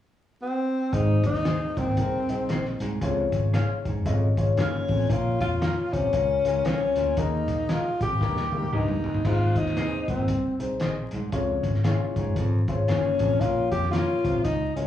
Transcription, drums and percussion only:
0.93 kick, closed hi-hat
1.23 kick, closed hi-hat
1.35 snare
1.45 snare, closed hi-hat
1.77 kick, closed hi-hat
1.97 kick, closed hi-hat
2.29 closed hi-hat
2.49 snare, closed hi-hat
2.66 snare
2.80 closed hi-hat
3.02 kick, closed hi-hat
3.32 kick, closed hi-hat
3.54 snare, closed hi-hat
3.85 kick, closed hi-hat
4.06 kick, closed hi-hat
4.37 kick, closed hi-hat
4.57 snare, closed hi-hat
4.88 kick, open hi-hat
5.10 kick, closed hi-hat
5.40 kick, closed hi-hat
5.62 snare, closed hi-hat
5.93 kick, closed hi-hat
6.13 kick, closed hi-hat
6.45 closed hi-hat
6.65 snare, closed hi-hat
6.96 closed hi-hat
7.17 kick, closed hi-hat
7.48 kick, closed hi-hat
7.69 snare, closed hi-hat
8.01 kick, closed hi-hat
8.21 kick, snare
8.37 snare
8.52 high tom
8.62 high tom
8.73 mid tom
8.88 mid tom
9.04 floor tom
9.14 floor tom
9.25 kick, crash
9.55 kick, closed hi-hat
9.66 snare
9.77 snare, closed hi-hat
10.08 kick, closed hi-hat
10.28 kick, closed hi-hat
10.60 closed hi-hat
10.80 snare, closed hi-hat
11.11 closed hi-hat
11.32 kick, closed hi-hat
11.63 kick, closed hi-hat
11.75 snare
11.84 snare, closed hi-hat
12.16 kick, closed hi-hat
12.36 kick, closed hi-hat
12.68 kick, closed hi-hat
12.88 snare, closed hi-hat
13.19 kick, closed hi-hat
13.41 kick, closed hi-hat
13.72 kick, closed hi-hat
13.83 snare
13.93 snare, closed hi-hat
14.25 kick, closed hi-hat
14.45 kick, closed hi-hat
14.77 closed hi-hat

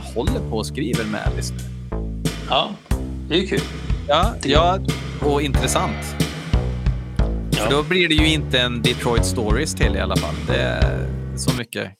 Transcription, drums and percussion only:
0.27 kick, closed hi-hat
0.93 snare, closed hi-hat
1.26 kick
1.59 closed hi-hat
2.25 snare, closed hi-hat
2.91 kick, closed hi-hat
3.57 snare, closed hi-hat
3.90 kick
4.23 kick, closed hi-hat
4.56 kick
4.88 snare, closed hi-hat
5.54 kick, crash
6.20 snare, ride, tambourine
6.54 kick
6.86 kick, ride
7.19 kick
7.52 snare, ride, tambourine
8.18 kick, ride
8.84 snare, ride, tambourine
9.17 kick
9.50 kick, ride
9.83 kick
10.16 snare, ride, tambourine
10.81 kick, ride
11.48 snare, ride, tambourine

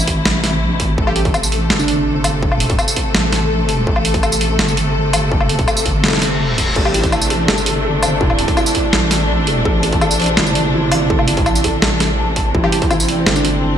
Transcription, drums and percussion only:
0.07 kick, closed hi-hat
0.26 snare
0.44 snare, closed hi-hat
0.80 kick, closed hi-hat
0.98 kick
1.07 low woodblock
1.16 closed hi-hat
1.25 kick, closed hi-hat
1.34 tambourine, low woodblock
1.43 tambourine
1.52 closed hi-hat
1.70 snare
1.79 tambourine
1.88 closed hi-hat
2.24 closed hi-hat, tambourine, low woodblock
2.43 kick
2.52 low woodblock
2.60 closed hi-hat
2.70 kick, closed hi-hat
2.79 tambourine, low woodblock
2.88 tambourine
2.96 kick, closed hi-hat
3.15 snare
3.33 snare, closed hi-hat
3.69 closed hi-hat
3.87 kick
3.96 low woodblock
4.05 closed hi-hat
4.14 kick, closed hi-hat
4.23 tambourine, low woodblock
4.32 tambourine
4.41 closed hi-hat
4.59 snare
4.68 tambourine
4.77 closed hi-hat
5.13 closed hi-hat, tambourine, low woodblock
5.32 kick
5.41 low woodblock
5.49 closed hi-hat
5.59 kick, closed hi-hat
5.68 tambourine, low woodblock
5.77 tambourine
5.86 kick, closed hi-hat
6.04 snare
6.08 snare
6.13 snare
6.18 snare
6.22 snare, closed hi-hat
6.58 kick, closed hi-hat
6.76 kick, crash
6.85 low woodblock
6.94 closed hi-hat
7.04 kick, closed hi-hat
7.12 tambourine, low woodblock
7.21 tambourine
7.30 closed hi-hat
7.48 snare
7.58 tambourine
7.66 closed hi-hat
8.03 tambourine, low woodblock
8.21 kick
8.30 low woodblock
8.39 closed hi-hat
8.48 kick, closed hi-hat
8.57 tambourine, low woodblock
8.66 tambourine
8.75 kick, closed hi-hat
8.93 snare
9.11 snare, closed hi-hat
9.47 closed hi-hat
9.65 kick
9.83 closed hi-hat
9.92 kick, closed hi-hat
10.01 tambourine, low woodblock
10.11 tambourine
10.20 closed hi-hat
10.22 closed hi-hat
10.24 closed hi-hat
10.26 closed hi-hat
10.37 snare
10.47 tambourine
10.55 closed hi-hat
10.92 closed hi-hat, tambourine, low woodblock
11.10 kick
11.19 low woodblock
11.28 closed hi-hat
11.37 kick, closed hi-hat
11.46 tambourine, low woodblock
11.55 tambourine
11.64 kick, closed hi-hat
11.82 snare
12.00 snare, closed hi-hat
12.36 kick, closed hi-hat
12.55 kick
12.64 low woodblock
12.72 closed hi-hat
12.82 kick, closed hi-hat
12.91 tambourine, low woodblock
13.00 tambourine
13.09 closed hi-hat
13.27 snare
13.36 tambourine
13.45 closed hi-hat

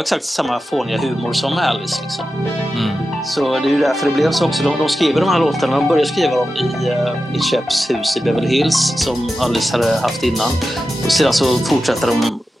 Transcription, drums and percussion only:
9.01 kick, closed hi-hat, shaker
9.15 closed hi-hat
9.29 open hi-hat, shaker
9.42 closed hi-hat, shaker
9.55 kick, snare, closed hi-hat, shaker
9.68 closed hi-hat
9.82 open hi-hat, shaker
9.96 closed hi-hat, shaker
10.08 kick, closed hi-hat, shaker
10.23 closed hi-hat
10.36 open hi-hat, shaker
10.49 closed hi-hat, shaker
10.62 kick, snare, closed hi-hat, shaker
10.76 closed hi-hat
10.89 open hi-hat, shaker
11.03 closed hi-hat, shaker
11.15 kick, closed hi-hat, shaker
11.30 closed hi-hat
11.43 open hi-hat, shaker
11.56 closed hi-hat, shaker
11.69 kick, snare, closed hi-hat, shaker
11.83 closed hi-hat
11.96 open hi-hat, shaker
12.10 closed hi-hat, shaker
12.22 kick, closed hi-hat, shaker

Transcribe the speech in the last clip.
exakt samma fåniga humor som Alice. Liksom. Mm. Så det är ju därför det blev så också. De, de skriver de här låtarna, de började skriva dem i, uh, i Cheps hus i Beverly Hills som Alice hade haft innan. Och sedan så fortsätter de